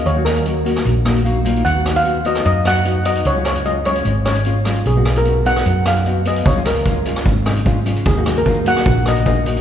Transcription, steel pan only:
X:1
M:4/4
L:1/16
Q:1/4=150
K:C#mix
V:1 name="Steel pan"
c2 A4 z8 z2 | f3 e3 d2 d2 f4 d2 | c2 c2 d2 c4 c4 z2 | G3 A3 f4 e4 d2 |
c2 A4 z8 z2 | G3 A3 f4 d2 d4 |]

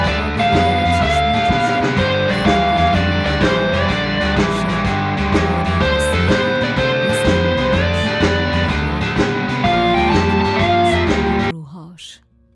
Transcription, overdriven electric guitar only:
X:1
M:4/4
L:1/8
Q:"Swing" 1/4=125
K:Dm
V:1 name="Overdriven electric guitar" clef=bass
[D,A,] [D,A,] [D,=B,] [D,B,] [D,A,] [D,A,] [D,B,] [D,B,] | [G,,D,] [G,,D,] [G,,E,] [G,,E,] [G,,D,] [G,,D,] [G,,E,] [G,,E,] | [G,,D,] [G,,D,] [G,,E,] [G,,E,] [G,,D,] [G,,D,] [G,,E,] [G,,E,] | [D,A,] [D,A,] [D,=B,] [D,B,] [D,A,] [D,A,] [D,B,] [D,B,] |
[D,A,] [D,A,] [D,=B,] [D,B,] [D,A,] [D,A,] [D,B,] [D,B,] | [B,,F,] [B,,F,] [B,,G,] [B,,G,] [B,,F,] [B,,F,] [B,,G,] [B,,G,] |]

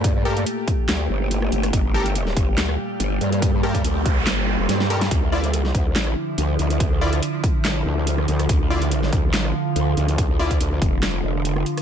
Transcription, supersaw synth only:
X:1
M:4/4
L:1/16
Q:"Swing 16ths" 1/4=142
K:Dm
V:1 name="Supersaw synth"
z2 [GAB] z12 z | z2 [GAB] z12 z | z2 [GAB] z8 z3 [GAB]2 | z2 [EFd] z12 z |
z2 [EFd] z12 z | z2 [EFd] z12 z | z2 [EFd] z12 z |]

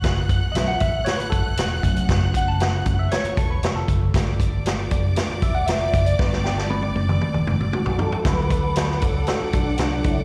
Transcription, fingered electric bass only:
X:1
M:4/4
L:1/16
Q:1/4=117
K:D
V:1 name="Fingered electric bass" clef=bass
F,,,4 B,,,2 A,,,2 z2 G,,,2 E,,,2 =F,,,2 | F,,,6 F,,,2 z2 E,,,2 =F,,,2 ^F,,,2 | G,,,6 F,,,2 z2 E,,,2 =F,,,2 ^F,,,2 | G,,,6 F,,,2 z E,,, F,,, G,,, z B,,, G,,2 |
D,,6 C,,2 z2 B,,,2 =C,,2 ^C,,2 |]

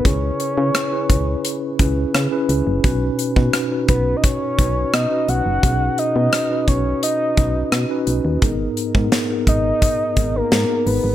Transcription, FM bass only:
X:1
M:4/4
L:1/16
Q:1/4=86
K:B
V:1 name="FM bass" clef=bass
C,,2 z C, z2 C,,2 z2 C,,2 C, z C,, F,,, | B,,,2 z B,, z2 B,,,2 z2 B,,,2 B,, z B,,, F,,, | B,,,2 z B,, z2 B,,,2 z2 B,,,2 B,, z B,,, D,, | G,,,2 z G,, z2 G,,,2 z2 G,,,2 G,, z G,,, G,,, |]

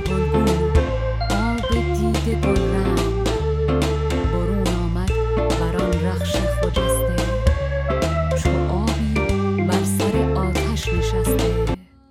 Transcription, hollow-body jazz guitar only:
X:1
M:4/4
L:1/8
Q:"Swing" 1/4=143
K:Dm
V:1 name="Hollow-body jazz guitar"
z [D,A,CF] z [D,A,CF] z4 | z3 [D,A,CF]2 [D,A,CF] z2 | z [D,A,CF] z [D,A,CF] z4 | z [A,DF] z [A,DF] z4 |
[A,^CG^B] z4 [A,CGB] z2 | [D,A,CF] z2 [G,DFB] z4 | [D,A,CF] z4 [G,^B,^C] z [D,B,FA] |]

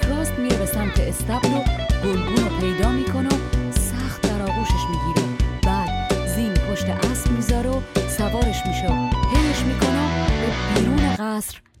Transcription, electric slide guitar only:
X:1
M:4/4
L:1/16
Q:1/4=129
K:Bm
V:1 name="Electric slide guitar"
d8 z3 b a f ^e =e | d B A F ^E =E F4 z6 | z6 a2 b8 | a2 f2 d8 z4 |
z4 d2 e2 f4 a2 b2 | z16 |]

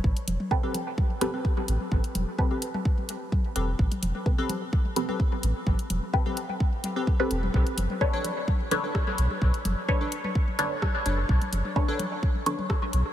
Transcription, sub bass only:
X:1
M:4/4
L:1/8
Q:1/4=128
K:Ador
V:1 name="Sub bass" clef=bass
A,,, E,,, z4 z A,,, | A,,, E,,, z4 z E,,, | A,,, E,,, z4 z A,,, | A,,, E,,, z4 z E,,, |
B,,, F,,, z4 z B,,, | B,,, F,,, z4 z F,,, | B,,, F,,, z4 z B,,, |]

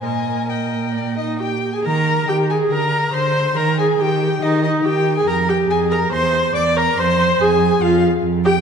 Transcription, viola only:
X:1
M:4/4
L:1/16
Q:1/4=140
K:Eb
V:1 name="Viola"
B8- B2 E2 G3 A | B4 G2 A2 B4 c4 | B2 A2 G4 E2 E2 G3 A | B2 G2 A2 B2 c4 d2 B2 |
c4 A4 F2 z4 G2 |]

